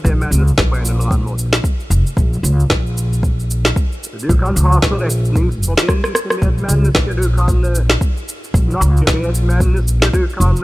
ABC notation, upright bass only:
X:1
M:4/4
L:1/8
Q:"Swing 16ths" 1/4=113
K:Bbm
V:1 name="Upright bass" clef=bass
B,,, D,, B,,,4 z F,,, | B,,, D,, B,,,4 z2 | B,,, D,, B,,,3 F,,, z2 | B,,, D,, B,,,4 z2 |
B,,, D,, B,,,4 z F,,, |]